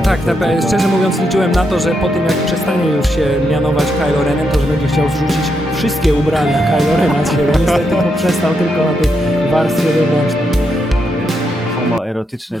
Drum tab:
HH |x-x-x-x-|x-x-x-x-|x-x-x-x-|x-x-x-x-|
SD |--o---o-|--o---o-|--o---o-|--o---o-|
BD |o---o---|o---o---|o---o---|o---oo--|